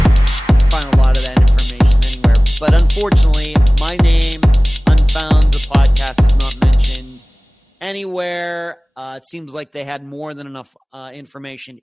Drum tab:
HH |xxoxxxoxxxoxxxox|xxoxxxoxxxoxxxox|xxoxxxoxxxoxxxox|xxoxxxoxxxoxxxox|
BD |o---o---o---o---|o---o---o---o---|o---o---o---o---|o---o---o---o---|

HH |----------------|----------------|
BD |----------------|----------------|